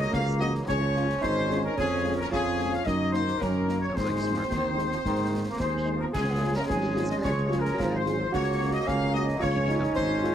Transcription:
Already playing: F#3 A#3 C#4
0.00 D#5
0.13 C#2 F5, concert bass drum, snare
0.39 A#3 C#4 F#4 D#5, snare
0.55 snare
0.66 C#2 F3 C#4 G#4 C#5, concert bass drum, snare
0.95 G#3 C#4 F4, snare
1.09 snare
1.20 G#1 D#4 C5, concert bass drum, snare
1.50 G#3 C#4 F4, snare
1.64 A#4
1.76 F2 F3 C#4 G#4, concert bass drum, snare, crash
2.04 G#3 C#4 F4
2.16 A#4
2.30 F2 F3 C#4 F4 G#4, concert bass drum, snare
2.59 G#3 C#4 F4, snare
2.70 F5, snare
2.75 F5
2.84 F#2 D#3 A#3 D#4 D#5, concert bass drum, snare
3.11 A#3 D#4 C5, snare
3.28 snare
3.39 F#2 D#3 A#3 C#4 A#4, concert bass drum, snare
3.67 A#3 D#4, snare
3.80 C#5
3.93 G#2 D#3 G#3 C4 C5, concert bass drum, snare, crash
4.21 G#3 D#4
4.47 D#2 D#3, concert bass drum, snare
4.75 G#3 D#4, snare
4.92 F3, snare
5.05 G#2 D#3, concert bass drum, snare
5.30 G#3 D#4
5.49 A#3
5.59 D#2 G#3 C5, concert bass drum, snare
5.85 G#3 D#4
5.94 F3
5.99 A#4
6.12 C#2 F3 G#3 C#4 G#4, concert bass drum, snare, crash
6.41 G#3 C#4 F4
6.55 A#4
6.66 G#1 G#4, concert bass drum, snare
6.95 G#3 C#4 F4, snare
7.09 D#5, snare
7.23 C#2 C#5, concert bass drum, snare
7.50 G#3 C#4 F4, snare
7.59 A#4
7.65 snare
7.78 G#1 F4, concert bass drum, snare
7.95 C5
8.06 G#3 C#4 F4 G#4, snare
8.31 C#2 F#3 A#3 F#4 C#5, concert bass drum, snare, crash
8.59 A#3 C#4 F#4
8.73 D#5
8.86 C#2 C#4 F5, concert bass drum, snare
9.13 A#3 C#4 F#4 D#5, snare
9.28 snare
9.40 C#2 F3 C#4 F4 C#5, concert bass drum, snare
9.68 G#3 C#4 D#4 F4, snare
9.83 snare
9.94 G#1 C5, concert bass drum, snare
10.22 G#3 C#4 F4, snare

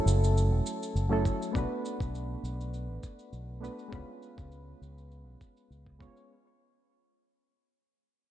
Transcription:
Already playing: F#3 A3 C#4 E4 A4
0.06 F#1, cabasa
0.24 cabasa
0.37 cabasa
0.51 E1
0.66 cabasa
0.83 cabasa
0.95 F#1, cabasa
1.09 F#3 A3 C#4 E4 A4
1.25 kick, cabasa
1.42 cabasa
1.52 B1 A3 B3 D4, kick
1.56 F#4 B4, cabasa
1.85 cabasa
2.00 B1, kick, cabasa
2.15 cabasa
2.43 B1, cabasa
2.61 cabasa
2.74 cabasa
2.89 A1
3.03 kick, cabasa
3.19 cabasa
3.33 B1, cabasa
3.61 A3 B3 D4 F#4 B4, cabasa
3.79 cabasa
3.88 G#3 B3 C#4
3.92 C#2 F4 B4, kick, cabasa
4.22 cabasa
4.38 C#2, kick, cabasa
4.52 cabasa
4.82 C#2, cabasa
4.98 cabasa
5.12 cabasa
5.26 B1
5.41 kick, cabasa
5.57 cabasa
5.70 C#2, cabasa
5.86 kick
5.99 G#3 B3 C#4 F4 C#5, kick, cabasa
6.17 cabasa

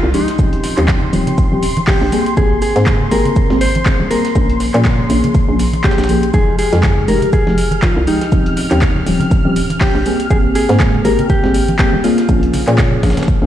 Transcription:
Already playing: F4 C6
0.03 C2
0.14 F3 G#3 D#4 G4, open hi-hat, shaker
0.28 snare, closed hi-hat
0.38 D#1 F3 C4 C#4 G4, kick, closed hi-hat, high conga, shaker
0.53 closed hi-hat
0.64 snare, open hi-hat, shaker
0.77 D#2 F3 C4 C#4 G4, clap, closed hi-hat
0.88 kick, snare, clap, closed hi-hat, shaker
1.02 low conga
1.13 D#1 F3 C4 C#4 G4, open hi-hat, high conga, shaker
1.27 closed hi-hat, low conga
1.38 kick, closed hi-hat, shaker
1.52 D#1 F3 C4 C#4 G4
1.63 open hi-hat, shaker
1.77 closed hi-hat, high conga
1.87 F3 C4 C#4 G4, kick, snare, clap, closed hi-hat, open hi-hat
2.01 A#1
2.12 G3 A#3 C4 G#4, open hi-hat, shaker
2.26 closed hi-hat
2.37 G#1 A#3 C4 G4 G#4, kick, closed hi-hat, high conga, shaker
2.62 G#4, open hi-hat, shaker
2.76 G#2 G#3 A#3 C4 G#4, snare, closed hi-hat
2.86 kick, snare, clap, closed hi-hat, shaker
3.01 low conga
3.11 G#1 A#3 C4 G4 G#4 A#4, open hi-hat, high conga, shaker
3.25 closed hi-hat, low conga
3.36 kick, closed hi-hat, shaker
3.50 G#1 G3 A#3 C4 G#4, snare
3.61 C5, open hi-hat, shaker
3.75 closed hi-hat, high conga
3.86 G3 A#3 C4 G#4, kick, snare, clap, closed hi-hat, shaker
4.00 D#1
4.10 G3 A#3 C4 G#4 A#4, open hi-hat, shaker
4.25 snare, closed hi-hat
4.35 A#1 F3 A#3 C#4 G#4, kick, closed hi-hat, high conga, shaker
4.50 closed hi-hat
4.60 snare, open hi-hat, shaker
4.74 A#2 F3 A#3 C#4 G#4, clap, closed hi-hat
4.85 kick, snare, clap, closed hi-hat, shaker
4.99 low conga
5.09 A#1 F3 A#3 C#4 G#4, open hi-hat, high conga, shaker
5.24 closed hi-hat, low conga
5.35 kick, closed hi-hat, shaker
5.48 A#1 F3 A#3 C#4 G#4
5.59 open hi-hat, shaker
5.73 closed hi-hat, high conga
5.84 F3 A#3 C#4 G4 G#4, kick, snare, clap, closed hi-hat, shaker
5.91 snare, shaker
5.98 A#1, snare, shaker
6.04 snare, shaker
6.09 F3 A#3 C#4 G#4, open hi-hat, shaker
6.23 closed hi-hat
6.33 F1 F3 G#3 D#4 G4 G#4 F6, kick, closed hi-hat, high conga, shaker
6.59 G#4, open hi-hat, shaker
6.72 F2 F3 G#3 D#4 G#4, snare, closed hi-hat
6.83 kick, snare, clap, closed hi-hat, shaker
6.98 low conga
7.08 F1 F3 G#3 D#4 G4 A#4, open hi-hat, high conga, shaker
7.22 closed hi-hat, low conga
7.33 G#4, kick, closed hi-hat, shaker
7.47 F1 F3 G#3 D#4 G4, snare
7.58 open hi-hat, shaker
7.71 closed hi-hat, high conga
7.82 F3 G#3 D#4 F4 G4, kick, snare, clap, closed hi-hat, shaker
7.97 C2
8.07 F3 G#3 D#4 G4, open hi-hat, shaker
8.21 snare, closed hi-hat
8.32 D#1 F3 C4 C#4 G4, kick, closed hi-hat, high conga, shaker
8.46 closed hi-hat
8.57 snare, open hi-hat, shaker
8.71 D#2 F3 C4 C#4 G4, clap, closed hi-hat
8.82 kick, snare, clap, closed hi-hat, shaker
8.96 low conga
9.06 D#1 F3 C4 C#4 G4, open hi-hat, high conga, shaker
9.20 closed hi-hat, low conga
9.31 kick, closed hi-hat, shaker
9.45 D#1 F3 C4 C#4 G4
9.56 open hi-hat, shaker
9.70 closed hi-hat, high conga
9.81 F3 C4 C#4 G4, kick, snare, clap, closed hi-hat, open hi-hat
9.95 A#1
10.05 G3 A#3 C4 G#4, open hi-hat, shaker
10.20 closed hi-hat
10.30 G#1 A#3 C4 G4 G#4, kick, closed hi-hat, high conga, shaker
10.55 G#4, open hi-hat, shaker
10.69 G#2 G#3 A#3 C4 G#4, snare, closed hi-hat
10.80 kick, snare, clap, closed hi-hat, shaker
10.95 low conga
11.04 G#1 A#3 C4 G4 G#4 A#4, open hi-hat, high conga, shaker
11.19 closed hi-hat, low conga
11.30 G4, kick, closed hi-hat, shaker
11.43 G#1 G3 A#3 C4 G#4, snare
11.54 open hi-hat, shaker
11.68 closed hi-hat, high conga
11.79 G3 A#3 C4 G4 G#4, kick, snare, clap, closed hi-hat, shaker
11.93 D#1
12.04 G3 A#3 C4 F4 G#4, open hi-hat, shaker
12.18 snare, closed hi-hat
12.28 A#1 F3 A#3 C#4 G#4, kick, closed hi-hat, high conga, shaker
12.43 closed hi-hat
12.54 snare, open hi-hat, low conga, shaker
12.67 A#2 F3 A#3 C#4 G#4, clap, closed hi-hat
12.78 kick, snare, clap, closed hi-hat, shaker
12.92 low conga
13.03 A#1 F3 A#3 C#4 G#4, kick, snare, open hi-hat, high conga, shaker
13.10 snare, shaker
13.17 snare, closed hi-hat, low conga, shaker
13.23 snare, shaker
13.28 kick, closed hi-hat
13.42 A#1 F3 A#3 C#4 G#4

